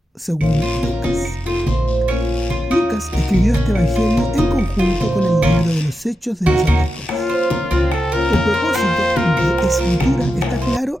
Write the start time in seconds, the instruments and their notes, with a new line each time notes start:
0.41 upright bass A#1, steel-string acoustic guitar F3 A#3 C#4 F4, high conga, long guiro, claves
0.62 cuban tres F4, high conga
0.83 cuban tres A#4, high conga, short guiro
1.04 upright bass F1, steel-string acoustic guitar A#3 C#4 F4, cuban tres D#4, high conga, short guiro
1.25 muted steel-string acoustic guitar stroke, high conga, long guiro, claves
1.45 steel-string acoustic guitar D#3 A3 C4 F4, cuban tres F4, high conga
1.66 upright bass A#1, steel-string acoustic guitar D#3 A3 C4 F4, cuban tres C5, high conga, short guiro
1.87 high conga, short guiro
2.08 steel-string acoustic guitar F3 A#3 C#4 F4, cuban tres C#4, high conga, long guiro, claves
2.30 high conga
2.50 cuban tres F4, high conga, short guiro
2.70 upright bass D#2, steel-string acoustic guitar A#3 C#4 F4, cuban tres D#4, high conga, short guiro, claves
2.91 muted steel-string acoustic guitar stroke, high conga, long guiro
3.12 upright bass C2, steel-string acoustic guitar A#3 D#4 F#4, cuban tres A#4, high conga
3.33 upright bass A#1, steel-string acoustic guitar D#3 A#3 D#4 F#4, high conga, short guiro, claves
3.54 cuban tres C#4, high conga, short guiro
3.75 steel-string acoustic guitar F3 A#3 C#4 F4, high conga, long guiro, claves
3.96 cuban tres F4, high conga
4.17 cuban tres A#4, high conga, short guiro
4.38 upright bass F1, steel-string acoustic guitar A#3 C#4 F4, cuban tres D#4, high conga, short guiro
4.58 muted steel-string acoustic guitar stroke, high conga, long guiro, claves
4.79 steel-string acoustic guitar D#3 A3 C4 F4, cuban tres F4, high conga
4.99 upright bass A#1, steel-string acoustic guitar D#3 A3 C4 F4, cuban tres C5, high conga, short guiro
5.21 high conga, short guiro
5.42 upright bass A#1, steel-string acoustic guitar F3 A#3 C#4, cuban tres C#4 F4 A#4, high conga, long guiro, claves
6.46 upright bass D#2, steel-string acoustic guitar F#3 A#3 D#4, cuban tres A#3 D#4 F#4, high conga, long guiro, claves
6.67 upright bass D#2, steel-string acoustic guitar F#3 A#3 D#4, cuban tres A#3 D#4 F#4, high conga, long guiro, claves
7.08 steel-string acoustic guitar F3 A#3 C#4 F4 C5, trumpet F4, high bongo, high conga, long guiro, claves
7.29 cuban tres C5, high conga
7.50 cuban tres A#4, high bongo, high conga, short guiro
7.71 upright bass C#2, steel-string acoustic guitar A#3 C#4 F4 C5, cuban tres C4, high conga, short guiro
7.92 trumpet A4, muted steel-string acoustic guitar stroke, high bongo, high conga, long guiro, claves
8.12 steel-string acoustic guitar A#3 C#4 F4 C5, cuban tres A#4, trumpet A#4, high conga
8.33 upright bass F2, steel-string acoustic guitar A#3 C#4 F4 C5, high bongo, low bongo, high conga, short guiro
8.54 cuban tres C5, high conga, short guiro
8.74 steel-string acoustic guitar F3 A#3 C4 F4, cuban tres C4, trumpet C5, high bongo, high conga, long guiro, claves
8.96 high bongo, high conga
9.16 cuban tres F4, trumpet A#4, high bongo, high conga, short guiro
9.37 upright bass C2, steel-string acoustic guitar A#3 C4 F4, cuban tres C5, high bongo, high conga, short guiro, claves
9.57 muted steel-string acoustic guitar stroke, high bongo, high conga, long guiro
9.78 steel-string acoustic guitar A#3 C4 F4, cuban tres A#4, high conga
9.99 upright bass C2, steel-string acoustic guitar F3 A#3 C4 F4, high bongo, low bongo, high conga, short guiro, claves
10.21 high bongo, high conga, short guiro
10.41 steel-string acoustic guitar C3 E3 A#3 C4 E4, high bongo, high conga, long guiro, claves
10.62 cuban tres C5, high conga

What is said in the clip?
según Lucas. Lucas escribió este Evangelio en conjunto con el libro de los Hechos de los Apóstoles. El propósito de escritura está claro